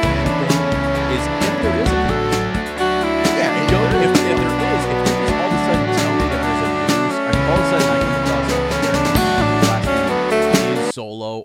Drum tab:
CC |----------------|----------------|----------------|----------------|
HH |x-x-x-xxx-x-x-x-|x-x-x-xxx-x-x-x-|x-x-x-xxx-x-x-x-|x-x-x-xxx-x-x-x-|
SD |----o-------o---|----o-------o---|----o-------o---|----o-------o---|
BD |o-o---o---------|o-o---o---------|o-o---o-------o-|--o---o---------|

CC |----------------|x---------------|
HH |x-x-x-xx--------|--x-x-xxx-xxx-x-|
SD |----o---o-o-oooo|----o-------o---|
BD |o-o---o---------|o-o---o---------|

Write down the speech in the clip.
10 thing is if there is a connection. Yeah, if go- there is, if, that's if there is, if you just all of a sudden tell me that there's a news, like if all of a sudden I come across a, a character whose whose last name is Solo